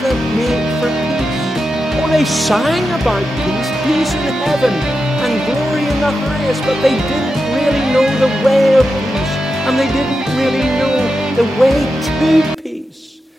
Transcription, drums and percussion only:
0.10 kick loud
0.10 crash medium
0.46 kick medium
0.46 crash medium
0.82 crash medium
1.19 kick medium
1.19 crash medium
1.55 snare loud
1.55 crash medium
1.92 kick medium
1.92 crash medium
2.27 crash medium
2.47 snare soft
2.65 crash medium
3.01 kick loud
3.01 crash medium
3.37 kick medium
3.37 crash medium
3.73 crash medium
4.09 kick medium
4.09 crash medium
4.46 snare loud
4.46 crash medium
4.82 kick medium
4.82 crash medium
5.18 crash medium
5.37 snare soft
5.54 crash medium
5.90 kick loud
5.90 crash medium
6.26 kick medium
6.26 crash medium
6.62 crash medium
6.99 kick medium
6.99 crash medium
7.34 snare loud
7.34 crash medium
7.71 kick medium
7.71 crash medium
8.08 crash medium
8.44 crash medium
8.80 kick loud
8.80 crash medium
9.17 kick medium
9.17 crash medium
9.53 crash medium
9.89 kick medium
9.89 crash medium
10.26 snare loud
10.26 crash medium
10.62 kick medium
10.62 crash medium
10.99 crash medium
11.35 crash medium
11.71 kick loud
11.71 crash medium
12.07 kick medium
12.07 crash medium
12.44 crash medium

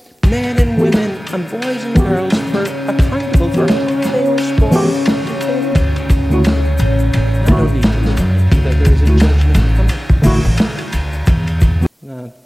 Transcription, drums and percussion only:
0.23 kick loud
0.23 ride medium
0.23 shaker soft
0.43 ride soft
0.43 shaker soft
0.58 kick medium
0.58 ride medium
0.58 shaker medium
0.78 shaker soft
0.92 snare loud
0.92 ride medium
0.92 shaker soft
1.14 shaker soft
1.26 ride medium
1.26 shaker medium
1.48 shaker soft
1.62 ride medium
1.62 shaker soft
1.84 shaker soft
1.96 kick medium
1.96 ride medium
1.96 shaker medium
2.17 shaker soft
2.30 snare loud
2.30 ride medium
2.30 shaker soft
2.53 snare soft
2.53 shaker soft
2.65 ride medium
2.65 shaker medium
2.87 shaker soft
2.99 kick loud
2.99 ride medium
2.99 shaker soft
3.20 ride soft
3.20 shaker soft
3.33 kick medium
3.33 ride medium
3.33 shaker medium
3.54 ride soft
3.54 shaker soft
3.68 snare loud
3.68 ride medium
3.68 shaker soft
3.88 ride soft
3.88 shaker soft
4.02 snare soft
4.02 ride soft
4.02 shaker medium
4.25 shaker soft
4.38 ride medium
4.38 shaker soft
4.58 kick medium
4.58 shaker soft
4.72 open hi-hat medium
4.72 shaker medium
4.94 shaker soft
5.06 snare loud
5.06 ride medium
5.06 shaker soft
5.27 ride soft
5.27 shaker soft
5.41 ride medium
5.41 shaker medium
5.62 shaker soft
5.75 kick medium
5.75 ride medium
5.75 shaker medium
5.96 ride soft
5.96 shaker soft
6.10 kick medium
6.10 ride medium
6.10 shaker medium
6.31 shaker soft
6.44 snare loud
6.44 ride medium
6.44 shaker medium
6.65 shaker soft
6.78 ride medium
6.78 shaker medium
6.99 shaker soft
7.13 ride medium
7.13 shaker soft
7.34 shaker soft
7.46 kick medium
7.46 ride medium
7.46 shaker medium
7.68 shaker soft
7.82 snare loud
7.82 ride medium
7.82 shaker medium
8.03 snare soft
8.03 shaker soft
8.17 ride medium
8.17 shaker medium
8.38 shaker soft
8.52 kick loud
8.52 ride medium
8.52 shaker medium
8.71 ride soft
8.71 shaker soft
8.85 kick medium
8.85 ride medium
8.85 shaker medium
9.06 ride soft
9.06 shaker soft
9.20 snare loud
9.20 ride medium
9.20 shaker soft
9.41 ride soft
9.41 shaker soft
9.55 snare soft
9.55 ride medium
9.55 shaker medium
9.75 shaker soft
9.88 ride medium
9.88 shaker medium
10.09 kick medium
10.09 shaker soft
10.23 open hi-hat medium
10.23 shaker loud
10.44 shaker soft
10.57 snare loud
10.57 ride medium
10.57 shaker soft
10.78 ride soft
10.78 shaker soft
10.93 ride medium
10.93 shaker medium
11.13 shaker soft
11.26 kick loud
11.26 ride medium
11.26 shaker medium
11.47 ride soft
11.47 shaker soft
11.61 kick medium
11.61 ride medium
11.61 shaker medium
11.82 shaker soft

